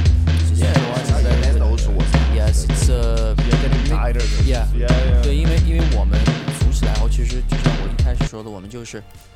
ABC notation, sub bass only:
X:1
M:4/4
L:1/8
Q:"Swing 16ths" 1/4=87
K:Gdor
V:1 name="Sub bass" clef=bass
E,,2 z C,, C,, G,,, C,, G,,, | G,,,3 G,,,3 B,,,2- | B,,,2 z G,,, G,,, D,,,3 |]